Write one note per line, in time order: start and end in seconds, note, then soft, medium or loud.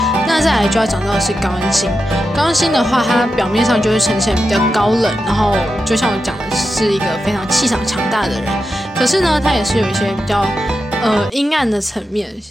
0.00 0.24 D2 medium
0.00 0.13 D3 medium
0.00 0.13 G3 medium
0.00 0.36 B3 medium
0.00 0.26 D4 medium
0.00 0.51 G4 medium
0.00 0.14 A5 loud
0.14 0.27 D3 medium
0.14 0.38 G3 medium
0.14 0.27 G3 medium
0.14 0.24 B3 medium
0.14 0.27 B3 loud
0.14 0.24 G4 loud
0.14 0.26 G4 loud
0.14 0.24 D5 loud
0.14 0.28 G5 medium
0.14 0.24 A5 loud
0.27 0.39 B3 medium
0.27 1.11 D4 medium
0.27 0.38 G4 medium
0.27 0.38 F5 medium
0.38 0.73 C2 loud
0.38 0.86 C3 medium
0.38 0.63 G3 medium
0.38 0.51 E5 medium
0.52 1.01 G4 medium
0.52 0.63 F5 loud
0.63 0.76 E3 medium
0.63 0.76 G3 medium
0.63 0.88 G3 medium
0.63 0.73 C4 medium
0.63 0.76 D4 loud
0.63 0.73 E4 loud
0.63 0.75 E4 medium
0.63 0.73 D5 medium
0.63 0.74 G5 loud
0.63 0.76 A5 loud
0.76 1.10 D3 medium
0.76 0.88 D4 medium
0.76 0.87 E4 medium
0.76 0.87 F5 medium
0.88 1.22 G1 loud
0.88 1.35 G2 loud
0.88 1.74 G3 medium
0.88 0.96 E5 medium
1.01 1.61 G4 medium
1.12 1.36 E3 loud
1.12 1.36 G3 loud
1.12 1.22 C4 loud
1.12 1.50 D4 medium
1.12 1.37 D4 loud
1.12 1.22 E4 medium
1.12 1.37 E4 loud
1.12 1.22 D5 loud
1.12 1.22 G5 loud
1.12 1.25 A5 medium
1.25 1.36 C4 medium
1.25 1.36 F#5 loud
1.37 1.71 C2 loud
1.37 1.84 C3 loud
1.37 1.72 C4 medium
1.37 1.50 G5 loud
1.50 1.86 D4 medium
1.50 1.61 F5 loud
1.61 1.85 E3 medium
1.61 1.85 G3 medium
1.61 1.71 C4 medium
1.61 1.85 D4 loud
1.61 1.71 E4 medium
1.61 1.86 E4 loud
1.61 1.99 G4 medium
1.61 1.71 D5 loud
1.61 1.74 E5 loud
1.61 1.72 G5 loud
1.74 2.34 G3 medium
1.74 1.85 D5 medium
1.86 2.20 G1 medium
1.86 2.33 G2 medium
1.86 2.23 D4 medium
1.86 1.99 E5 loud
1.99 2.33 G4 medium
1.99 2.10 D5 loud
2.10 2.34 E3 medium
2.10 2.34 G3 medium
2.10 2.35 C4 medium
2.10 2.20 C4 medium
2.10 2.34 D4 loud
2.10 2.20 E4 medium
2.10 2.34 E4 medium
2.10 2.23 A#4 medium
2.10 2.21 D5 loud
2.10 2.21 G5 loud
2.24 2.97 D4 medium
2.24 2.35 C5 loud
2.34 2.69 G1 medium
2.34 2.81 G2 medium
2.34 2.70 G3 medium
2.34 2.48 B4 medium
2.48 2.72 B3 medium
2.48 2.59 C5 loud
2.59 2.72 D3 medium
2.59 2.72 G3 medium
2.59 2.69 B3 medium
2.59 2.72 B3 medium
2.59 2.69 G4 medium
2.59 2.83 G4 medium
2.59 2.70 G4 loud
2.59 2.69 D5 loud
2.59 2.72 D5 medium
2.59 2.69 A5 loud
2.71 2.84 B3 soft
2.71 3.07 B3 medium
2.71 2.83 G4 medium
2.71 2.83 D#5 loud
2.83 3.18 D2 medium
2.83 3.07 D3 medium
2.83 3.07 G4 medium
2.83 2.97 D5 medium
2.97 3.45 D4 medium
2.97 3.09 C5 medium
3.08 3.21 D3 medium
3.08 3.21 G3 loud
3.08 3.18 B3 loud
3.08 3.22 B3 loud
3.08 3.43 G4 medium
3.08 3.18 G4 medium
3.08 3.20 G4 loud
3.08 3.22 B4 medium
3.08 3.18 D5 loud
3.08 3.19 A5 loud
3.21 3.32 B3 medium
3.21 3.33 B3 soft
3.21 3.32 G4 medium
3.21 3.33 A4 medium
3.32 3.67 G1 loud
3.32 3.79 G2 medium
3.32 3.68 B3 medium
3.32 3.46 B4 medium
3.45 3.81 D4 medium
3.45 3.57 C5 medium
3.56 3.80 D3 medium
3.56 3.81 G3 loud
3.56 3.67 B3 medium
3.56 3.81 B3 loud
3.56 3.67 G4 medium
3.56 3.92 G4 medium
3.56 3.81 G4 loud
3.56 3.67 D5 loud
3.56 3.70 D5 medium
3.56 3.67 A5 medium
3.70 4.04 G3 medium
3.70 3.82 D#5 loud
3.82 4.03 B1 medium
3.82 4.05 B2 medium
3.82 4.19 D4 medium
3.82 4.18 D5 medium
3.95 4.29 G4 medium
4.06 4.27 C2 medium
4.06 4.30 C3 loud
4.06 4.16 B3 medium
4.06 4.31 B3 medium
4.06 4.16 G4 loud
4.06 4.16 D5 loud
4.06 4.16 A5 loud
4.19 4.43 D4 medium
4.19 4.31 F5 loud
4.31 4.65 D2 loud
4.31 4.54 D3 medium
4.31 4.36 G3 medium
4.31 4.44 F#5 medium
4.36 4.54 A3 medium
4.44 4.93 D4 medium
4.44 4.54 G5 loud
4.54 4.68 D3 medium
4.54 4.65 A3 medium
4.54 4.79 A3 medium
4.54 4.69 A3 loud
4.54 4.69 D4 loud
4.54 4.65 F#4 medium
4.54 4.68 F#4 loud
4.54 4.65 D5 loud
4.54 4.65 F#5 loud
4.54 4.68 B5 loud
4.68 5.02 D3 medium
4.68 4.80 D4 medium
4.68 4.80 F#4 medium
4.68 4.79 G5 loud
4.80 5.14 A1 medium
4.80 5.03 B2 medium
4.80 5.15 A3 medium
4.80 4.88 F#5 loud
4.93 5.04 D4 medium
5.04 5.28 A2 medium
5.04 5.14 A3 medium
5.04 5.18 D4 medium
5.04 5.14 F#4 loud
5.04 5.14 D5 loud
5.04 5.15 F#5 loud
5.18 5.43 D4 medium
5.18 5.29 A5 loud
5.29 5.63 G1 loud
5.29 5.76 G2 medium
5.29 5.64 G3 medium
5.29 5.42 G5 medium
5.42 5.67 B3 medium
5.42 5.53 F5 medium
5.52 5.77 D3 loud
5.52 5.77 G3 medium
5.52 5.62 B3 loud
5.52 5.77 B3 medium
5.52 5.63 G4 medium
5.52 5.89 G4 medium
5.52 5.77 G4 loud
5.52 5.63 D5 loud
5.52 5.67 E5 loud
5.52 5.63 G5 loud
5.67 5.90 B3 medium
5.67 5.78 D#5 loud
5.78 6.12 D2 medium
5.78 6.00 D3 medium
5.78 6.13 D4 medium
5.78 6.19 D5 medium
5.92 6.25 B3 medium
6.02 6.15 D3 medium
6.02 6.15 G3 loud
6.02 6.27 G3 medium
6.02 6.12 B3 medium
6.02 6.15 B3 medium
6.02 6.12 G4 loud
6.02 6.14 G4 medium
6.02 6.12 D5 medium
6.02 6.12 G5 loud
6.15 6.27 B3 medium
6.15 6.27 D4 medium
6.15 6.26 G4 medium
6.26 6.60 G1 medium
6.26 6.73 G2 medium
6.26 6.80 G3 medium
6.40 6.51 A4 medium
6.51 6.64 D3 medium
6.51 6.64 G3 medium
6.51 6.61 B3 medium
6.51 6.64 B3 medium
6.51 6.61 G4 medium
6.51 6.63 G4 medium
6.51 6.77 B4 loud
6.51 6.61 D5 loud
6.51 6.61 A5 loud
6.64 6.98 B3 medium
6.64 6.76 B3 soft
6.64 6.75 G4 medium
6.75 7.09 D2 medium
6.75 6.99 D3 medium
6.75 6.89 A4 loud
6.89 7.13 D4 medium
6.99 7.24 D3 medium
6.99 7.24 G3 loud
6.99 7.09 B3 medium
6.99 7.24 B3 medium
6.99 7.10 G4 loud
6.99 7.24 G4 loud
6.99 7.36 G4 medium
6.99 7.10 D5 medium
6.99 7.10 A5 loud
7.14 7.49 D4 medium
7.24 7.58 G1 loud
7.24 7.72 G2 medium
7.24 7.62 G3 medium
7.38 7.71 B3 medium
7.48 7.62 D3 loud
7.48 7.62 G3 loud
7.48 7.58 B3 medium
7.48 7.62 B3 loud
7.48 7.86 D4 medium
7.48 7.59 G4 medium
7.48 7.61 G4 loud
7.48 7.59 D5 medium
7.48 7.59 A5 loud
7.62 8.01 G3 medium
7.62 7.74 B3 medium
7.62 7.73 G4 medium
7.74 8.08 D2 medium
7.74 7.96 D3 medium
7.74 7.97 B4 loud
7.87 8.26 D4 medium
7.97 8.10 D3 loud
7.97 8.11 G3 loud
7.97 8.07 B3 medium
7.97 8.11 B3 loud
7.97 8.08 G4 medium
7.97 8.10 G4 loud
7.97 8.23 A4 loud
7.97 8.08 D5 loud
7.97 8.08 A5 loud
8.11 9.51 G3 medium
8.11 8.23 B3 soft
8.11 8.22 G4 medium
8.22 8.56 C2 loud
8.22 8.69 C3 medium
8.22 8.35 E4 medium
8.36 8.85 D4 medium
8.46 8.59 E3 medium
8.46 8.60 G3 loud
8.46 8.56 C4 medium
8.46 8.59 D4 loud
8.46 8.56 E4 medium
8.46 8.58 E4 medium
8.46 8.72 G4 medium
8.46 8.57 D5 loud
8.46 8.57 G5 loud
8.59 8.94 C4 medium
8.59 8.71 D4 medium
8.59 8.70 E4 medium
8.71 9.18 G2 medium
8.71 9.05 G2 medium
8.71 9.46 G4 medium
8.85 9.09 D4 medium
8.95 9.08 E3 loud
8.95 9.09 G3 loud
8.95 9.05 C4 loud
8.95 9.31 C4 medium
8.95 9.09 D4 loud
8.95 9.05 E4 loud
8.95 9.08 E4 medium
8.95 9.06 D5 loud
8.95 9.06 G5 loud
9.09 9.23 D4 medium
9.09 9.21 D4 soft
9.09 9.20 E4 medium
9.20 9.54 C2 loud
9.20 9.67 C3 medium
9.20 9.45 C5 loud
9.34 9.67 C4 medium
9.44 9.68 E3 medium
9.44 9.68 G3 medium
9.44 9.54 C4 medium
9.44 9.69 D4 loud
9.44 9.54 E4 medium
9.44 9.69 E4 medium
9.44 9.69 G4 medium
9.44 9.55 D5 loud
9.44 9.55 G5 loud
9.58 10.07 G3 medium
9.69 10.03 G2 medium
9.69 9.93 B2 medium
9.69 9.83 A4 medium
9.83 9.93 G4 medium
9.93 10.17 A2 medium
9.93 10.03 C4 medium
9.93 10.03 E4 medium
9.93 10.19 G4 medium
9.93 10.04 D5 loud
9.93 10.04 G5 medium
10.08 10.17 G3 medium
10.17 10.52 G1 loud
10.17 10.65 G2 medium
10.17 10.54 G3 medium
10.32 10.81 D4 medium
10.42 10.66 D3 medium
10.42 10.66 G3 medium
10.42 10.52 B3 loud
10.42 10.66 B3 medium
10.42 10.52 G4 medium
10.42 10.78 G4 medium
10.42 10.67 G4 loud
10.42 10.53 D5 medium
10.42 10.53 A5 loud
10.57 10.67 A4 loud
10.67 11.01 D2 medium
10.67 10.90 D3 medium
10.67 10.94 B4 loud
10.81 11.29 D4 medium
10.91 11.15 D3 medium
10.91 11.15 G3 medium
10.91 11.01 B3 loud
10.91 11.16 B3 loud
10.91 11.01 G4 loud
10.91 11.16 G4 loud
10.91 11.12 A4 loud
10.91 11.02 D5 loud
10.91 11.02 A5 loud
11.05 11.30 B3 medium
11.12 11.30 G1 loud
11.12 11.17 G4 medium
11.17 11.30 G2 medium
11.17 11.30 B4 loud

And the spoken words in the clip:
那再来就要讲到的是高恩星，高恩星的话，他表面上就会呈现比较高冷，然后就像我讲的是一个非常气场强大的人，可是呢，他也是有一些比较呃阴暗的层面，